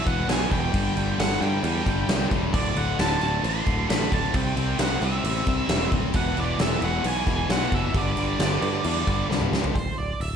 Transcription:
0.06 E1 E2 B2 E3 F#5, kick, crash
0.28 B1 E2 B2 E3 G#5, snare, crash
0.51 E1 E2 B2 E3 G5, kick, crash
0.74 G1 G2 D3 G3, kick, crash
0.96 G1 G2 D3 G3, crash
1.18 G1 G2 D3 G3 F#5, snare, crash
1.41 G2 D3 G3 G5, crash
1.63 E2 G2 D3 G3, crash
1.86 G1 G2 D3 G3, kick, crash
2.08 C2 G2 D3 G3, snare, crash
2.31 E1 G2 D3 G3, kick, crash
2.53 D1 D2 A2 D3 D5, kick, crash
2.76 D1 D2 A2 D3 F#5, crash
2.98 D1 D2 A2 D3 A5, snare, crash
3.21 D1 D2 A2 D3, crash
3.43 A1 D2 A2 D3 C6, crash
3.66 D1 D2 A2 D3, kick, crash
3.89 A1 D2 A2 D3 B5, snare, crash
4.12 D1 D2 A2 D3 A5, kick, crash
4.34 C2 C3 G3 C4 G5, kick, crash
4.56 C2 C3 G3 C4, crash
4.79 C2 C3 G3 C4 F#5, snare, crash
5.01 C2 C3 G3 C4 E5, crash
5.24 A1 C3 G3 C4, crash
5.47 C2 C3 G3 C4, kick, crash
5.69 E1 C3 G3 C4, snare, crash
5.91 D1 C3 G3 C4, kick, crash
6.13 E1 E2 B2 E3 F#5, kick, crash
6.36 E1 E2 B2 E3 D5, crash
6.58 E1 E2 B2 E3 E5, snare, crash
6.81 E1 E2 B2 E3 F#5, crash
7.04 B1 E2 B2 E3 G#5, crash
7.26 E1 E2 B2 E3, kick, crash
7.49 B1 E2 B2 E3 F#5, snare, crash
7.72 F#1 E2 B2 E3 E5, kick, crash
7.94 G1 G2 D3 G3 D5, kick, crash
8.17 G1 G2 D3 G3, crash
8.39 G1 G2 D3 G3, snare, crash
8.62 G2 D3 G3, crash
8.84 E2 G2 D3 G3, crash
9.07 G1 G2 D3 G3, kick, crash
9.29 C2 G2 D3 G3, snare
9.41 mid tom
9.52 C#2 G2 D3 G3, snare
9.64 floor tom
9.75 D1 C5, kick, open hi-hat
9.98 D1 D5
10.20 D1 E5, open hi-hat

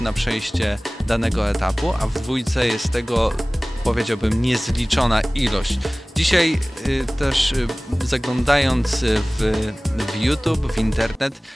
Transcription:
Already playing: F1
0.08 shaker
0.16 D1, open hi-hat, shaker
0.31 snare, closed hi-hat, high bongo, shaker
0.39 closed hi-hat, shaker
0.54 F2, shaker
0.62 kick, cross-stick, open hi-hat, shaker
0.77 shaker
0.85 snare, closed hi-hat, shaker
1.00 F1, kick, shaker
1.08 open hi-hat, shaker
1.23 F2, closed hi-hat, shaker
1.31 A#1, closed hi-hat, shaker
1.46 shaker
1.55 open hi-hat, high bongo, shaker
1.69 closed hi-hat, shaker
1.78 snare, closed hi-hat, shaker
1.92 shaker
2.01 F1, open hi-hat, shaker
2.15 kick, closed hi-hat, high bongo, shaker
2.24 closed hi-hat, shaker
2.39 shaker
2.47 kick, open hi-hat, shaker
2.62 A#2, snare, shaker
2.70 snare, closed hi-hat, shaker
2.85 kick, shaker
2.93 open hi-hat, shaker
3.08 cross-stick, closed hi-hat, shaker
3.16 D1, kick, closed hi-hat, shaker
3.31 cross-stick, shaker
3.39 open hi-hat, high bongo, shaker
3.54 kick, cross-stick, closed hi-hat, shaker
3.62 snare, closed hi-hat, shaker
3.77 shaker
3.85 C2, open hi-hat, shaker
4.00 snare, closed hi-hat, high bongo, shaker
4.08 closed hi-hat, shaker
4.23 D2, shaker
4.31 kick, cross-stick, open hi-hat, shaker
4.46 shaker
4.55 snare, closed hi-hat, shaker
4.69 D1, kick, shaker
4.78 open hi-hat, shaker
4.92 D2, closed hi-hat, shaker
5.01 D1, closed hi-hat, shaker
5.16 shaker
5.24 open hi-hat, high bongo, shaker
5.39 closed hi-hat, shaker
5.47 snare, closed hi-hat, shaker
5.62 shaker
5.70 C2, open hi-hat, shaker
5.85 kick, closed hi-hat, high bongo, shaker
5.93 closed hi-hat, shaker
6.08 shaker
6.16 kick, open hi-hat, shaker
6.31 D2, snare, shaker
6.39 snare, closed hi-hat, shaker
6.54 kick, shaker
6.62 open hi-hat, shaker
6.77 cross-stick, closed hi-hat, shaker
6.85 F1, kick, closed hi-hat, shaker
7.00 cross-stick, shaker
7.08 open hi-hat, high bongo, shaker
7.23 kick, cross-stick, closed hi-hat, shaker
7.32 snare, closed hi-hat, shaker
7.46 shaker
7.54 D1, open hi-hat, shaker
7.69 snare, closed hi-hat, high bongo, shaker
7.78 closed hi-hat, shaker
7.92 F2, shaker
8.01 kick, cross-stick, open hi-hat, shaker
8.15 shaker
8.24 snare, closed hi-hat, shaker
8.39 F1, kick, shaker
8.47 open hi-hat, shaker
8.61 F2, closed hi-hat, shaker
8.70 A#1, closed hi-hat, shaker
8.85 cross-stick, shaker
8.93 open hi-hat, high bongo, shaker
9.08 cross-stick, closed hi-hat, shaker
9.16 snare, closed hi-hat, shaker
9.31 shaker
9.39 F1, open hi-hat, shaker
9.54 kick, snare, closed hi-hat, high bongo, shaker
9.62 closed hi-hat, shaker
9.77 shaker
9.85 kick, open hi-hat, shaker
10.00 snare, shaker
10.08 snare, closed hi-hat, shaker
10.23 kick, shaker
10.31 open hi-hat, shaker
10.46 A#2, cross-stick, closed hi-hat, shaker
10.54 D1, kick, closed hi-hat, shaker
10.69 cross-stick, shaker
10.78 open hi-hat, high bongo, shaker
10.92 kick, cross-stick, closed hi-hat, shaker
11.01 snare, closed hi-hat, shaker

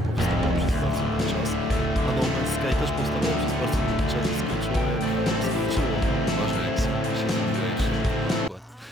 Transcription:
0.05 mid tom
0.17 F1 F2, mid tom
0.31 floor tom
0.43 floor tom
0.56 floor tom
0.68 D1 D2, kick, closed hi-hat
0.94 D1 A2 D3, closed hi-hat
1.19 A2 D3, snare, closed hi-hat
1.45 D3 A3, closed hi-hat
1.70 D1 A2 A3, kick, closed hi-hat
1.95 D1 D3, kick, closed hi-hat
2.22 A3 F4, snare, closed hi-hat
2.47 D3 A3, closed hi-hat
2.71 D2, kick, closed hi-hat
2.97 A2 D3, closed hi-hat
3.22 A2 D3, snare, closed hi-hat
3.48 D3 A3, closed hi-hat
3.73 D1 A2 A3, kick, closed hi-hat
3.87 snare
3.99 D2 D3, kick, closed hi-hat
4.24 A3 F4, snare, closed hi-hat
4.50 A1 A2, closed hi-hat
4.74 A2 G5, kick, closed hi-hat
5.01 A1 A3 C4 D5, closed hi-hat
5.17 C5
5.26 A3 C4 A4, snare, closed hi-hat
5.44 G4
5.51 C4 E4, closed hi-hat
5.76 A1 A3 E4, kick, closed hi-hat
6.02 A1 C4, kick, closed hi-hat
6.27 E4 A4, snare, closed hi-hat
6.53 C4 E4, closed hi-hat
6.78 A2, kick, closed hi-hat
7.04 A3 C4, closed hi-hat
7.29 A3 C4, snare, closed hi-hat
7.54 C4 E4, closed hi-hat
7.79 A1 A3 E4, kick, closed hi-hat
7.93 snare
8.04 A2 C4, kick, closed hi-hat
8.29 E4 A4, snare, closed hi-hat

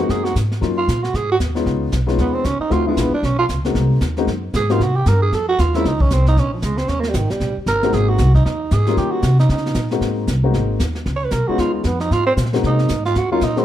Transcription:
0.00 G#3 A#3 C4 D#4 F#4
0.09 F#2 G#4, brush sweep, kick, snare
0.24 F#4, snare
0.35 G#2, kick, snare, hi-hat pedal
0.52 snare
0.61 F#2 F#3 A#3 C#4 D#4 F4, brush sweep, kick, snare
0.78 F4
0.88 A#2, kick, snare, hi-hat pedal
1.03 F#4, snare
1.14 G#2 G#4, brush sweep, kick, snare
1.32 F#4
1.39 D#2, kick, snare, hi-hat pedal
1.55 G#3 B3 C#4 D#4 F4, snare
1.66 C#2, brush sweep, kick, snare
1.92 B1, kick, snare, hi-hat pedal
2.07 G#3 B3 C#4 D#4 F4, snare
2.18 D#2 B3, brush sweep, kick, snare
2.34 C4
2.44 C#2 C#4, kick, snare, hi-hat pedal
2.59 D#4, muted upright bass stroke
2.70 D2 A3 C4 D#4 F4 F#4, brush sweep, kick, snare
2.86 G#3 B3 D4 E4 F4
2.97 A#1 B3, kick, snare, hi-hat pedal
3.11 D4, muted upright bass stroke
3.23 B1 C#4, brush sweep, kick, snare
3.39 F4
3.49 C#2, kick, snare, hi-hat pedal
3.65 G#3 A#3 C4 D#4 F#4, snare
3.75 C2, brush sweep, kick, snare
4.01 D#2, kick, snare, hi-hat pedal
4.17 G#3 A#3 C4 D#4 F#4, snare
4.27 F#2, brush sweep, kick, snare
4.54 G#2 G#4, kick, snare, hi-hat pedal
4.69 G3 A#3 C4 D#4 F4 F#4, snare
4.80 C3 F#4, brush sweep, kick, snare
4.96 G4
5.06 G2 A#4, kick, snare, hi-hat pedal
5.22 G#4
5.32 F2 A4, brush sweep, kick, snare
5.49 F#4
5.59 D#2 F4, kick, snare, hi-hat pedal
5.74 G#3 A#3 C4 C#4 E4 F4, snare
5.85 C#2 D#4, brush sweep, kick, snare
6.00 C#4, kick
6.10 C2 C4, snare, hi-hat pedal
6.26 D#4, snare
6.37 A#1 C#4, brush sweep, kick, snare
6.54 F3
6.62 C#2 G#3, kick, snare, hi-hat pedal
6.78 C4, snare
6.88 D#2 C#4, brush sweep, kick, snare
7.00 A#3, snare
7.09 G3
7.14 G#1 D#3, kick, snare, hi-hat pedal
7.30 G3, muted upright bass stroke, snare
7.40 A#1, brush sweep, kick, snare
7.57 muted upright bass stroke
7.66 G1 A#4, kick, snare, hi-hat pedal
7.83 G#3 A#3 C4 D#4 F#4, snare
7.93 G#1 G#4, brush sweep, kick, snare
8.09 F#4
8.18 C2, kick, snare, hi-hat pedal
8.35 D#4, kick, snare
8.45 D#2 D#4, brush sweep, snare
8.71 G#2 G#4, kick, snare, hi-hat pedal
8.86 G3 A#3 C#4 D#4 F4, snare
8.97 D#3 G4, brush sweep, kick, snare
9.11 F#4
9.22 C3, kick, snare, hi-hat pedal
9.39 D#4, snare
9.49 C#3 D#4, brush sweep, kick, snare
9.57 snare
9.66 snare
9.74 A#2, kick, snare, hi-hat pedal
9.91 G#3 A#3 C4 D#4 F#4, snare
10.01 G#2, brush sweep, kick, snare
10.27 C2, kick, snare, hi-hat pedal
10.43 G#3 A#3 C4 D#4 F#4
10.54 G#1, brush sweep, kick, snare
10.80 D#2, kick, snare, hi-hat pedal
10.95 snare
11.06 C#2, brush sweep, kick, snare
11.16 C#5
11.25 B4
11.31 B1 A#4, kick, snare, hi-hat pedal
11.48 G#3 B3 C#4 D#4 F4 F#4, muted upright bass stroke
11.58 D#2 F4, brush sweep, kick, snare
11.74 G#3
11.84 F2 B3, kick, snare, hi-hat pedal
12.00 D#4, snare
12.11 G#2 F4, brush sweep, kick, snare
12.27 C4
12.37 A#2, kick, snare, hi-hat pedal
12.46 snare
12.53 G#3 A#3 C4 D#4 F#4, snare
12.55 snare
12.63 C3 D#4, brush sweep, kick, snare
12.79 snare
12.89 G#2, kick, snare, hi-hat pedal
13.05 F4, snare
13.15 D#2 F#4, brush sweep, kick, snare
13.32 F#3 A#3 C#4 D#4 F4
13.41 A#2 D#4, kick, snare, hi-hat pedal
13.56 G#3 A#3 C4 D#4 F#4, snare

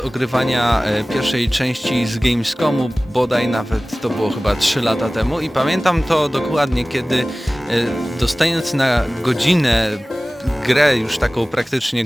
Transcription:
0.17 closed hi-hat
0.33 E2 A3 C4 D4 F4 C5, closed hi-hat
0.54 closed hi-hat
0.72 D2, kick, cross-stick, closed hi-hat
0.92 cross-stick, closed hi-hat
1.09 C#2 A3 C4 D4 F4 C5, open hi-hat
1.29 F4 C5, closed hi-hat
1.47 kick, closed hi-hat
1.66 closed hi-hat
1.84 A3 C4 D4 F4 C5, closed hi-hat
2.05 closed hi-hat
2.22 kick, cross-stick, closed hi-hat
2.42 closed hi-hat
2.59 A3 C4 D4 F4 C5, closed hi-hat
2.79 closed hi-hat
2.97 kick, closed hi-hat
3.16 closed hi-hat
3.34 A3 C4 D4 F4 C5, closed hi-hat
3.54 closed hi-hat
3.72 kick, snare
3.93 snare
4.09 A3 C4 D4 F4 C5, snare
4.30 F4 C5, snare
4.47 D2, kick, crash
4.67 closed hi-hat
4.85 E2 A3 C4 D4 F4 C5, closed hi-hat
5.05 closed hi-hat
5.22 kick, cross-stick, closed hi-hat
5.42 closed hi-hat
5.59 A3 C4 D4 F4 C5, cross-stick, closed hi-hat
5.79 closed hi-hat
5.97 D2, kick, closed hi-hat
6.17 F4 C5, closed hi-hat
6.34 C2 A3 C4 D4 F4 C5, closed hi-hat
6.55 closed hi-hat
6.72 E2, kick, cross-stick, closed hi-hat
6.92 closed hi-hat
7.09 A3 C4 D4 F4 C5, open hi-hat
7.29 F4 C5, closed hi-hat
7.47 D2, kick, closed hi-hat
7.67 closed hi-hat
7.84 F2 A3 C4 D4 F4 C5, closed hi-hat
8.04 closed hi-hat
8.22 kick, cross-stick, closed hi-hat
8.42 closed hi-hat
8.59 D4 F4 C5, closed hi-hat
8.78 closed hi-hat
8.97 F2, kick, closed hi-hat
9.16 F4 C5, closed hi-hat
9.34 D2 D4 F4 C5, closed hi-hat
9.54 closed hi-hat
9.72 kick, cross-stick, closed hi-hat
9.92 cross-stick, closed hi-hat
10.10 D4 F4 C5, open hi-hat
10.29 closed hi-hat
10.47 D2, kick, closed hi-hat
10.66 closed hi-hat
10.85 E2, closed hi-hat
11.05 closed hi-hat
11.22 kick, cross-stick, closed hi-hat
11.41 closed hi-hat
11.60 cross-stick, closed hi-hat

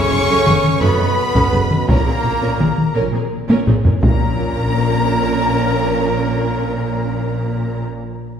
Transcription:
Already playing: C#3 C#4 C#5 C#6
0.11 F#1 F#2 C#4 A4
0.28 F#2 C#4 A4
0.46 F#1 F#2 B3 G#4, taiko mid
0.64 taiko mid
0.81 F#1 F#2 B2 B3 C#4 A4 B4 B5
0.98 F#2 B3 G#4
1.34 F#2 C#4 A4, taiko
1.51 F#1 F#2 B3 G#4
1.70 F#2 C#4 A4, taiko mid
1.88 A#1 A#2 A#3 C#4 A#4 A#5, taiko
2.06 A#2 C4 G#4
2.23 A#1 A#2 C#4 A#4
2.42 A#2 C#4 A#4
2.59 A#1 A#2 C4 G#4, taiko mid
2.78 taiko mid
2.95 A#1 A#2 C#4 A#4
3.13 A#2 C4 G#4
3.49 A#2 C#4 A#4, taiko high
3.67 A#1 A#2 C4 G#4, taiko low-mid
3.85 A#2 C#4 A#4, taiko low
4.02 A#1 A#2 A#3 C#4 A#4 A#5, taiko

